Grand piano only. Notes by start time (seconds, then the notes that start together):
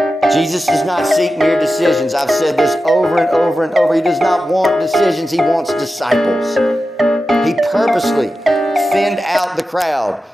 0.22 D4 D#4 G4
0.68 D4 D#4 G4
0.97 D4 D#4 G4
1.40 D#4 F4 G#4
1.85 D#4 F4 G#4
2.28 D#4 F4 G#4
2.58 D#4 F4 G#4
3.03 D#4 F4 G#4
3.32 D#4 F4 G#4
4.21 D#4 F4 G#4
4.64 D#4 F4 G#4
4.94 D#4 F4 G#4
5.39 D#4 F4 G#4
5.68 D#4 F4 G#4
6.11 A#3 D4 G#4
6.56 A#3 D4 G#4
7.00 A#3 D4 G#4
7.29 A#3 D4 G#4
7.74 A#3 D4 G#4
8.03 A#3 D4 G#4
8.46 D4 D#4 G4
8.91 D4 D#4 G4
9.35 D4 D#4 G4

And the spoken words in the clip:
Jesus does not seek mere decisions. I've said this over and over and over. He does not want decisions, he wants disciples. He purposely thinned out the crowd.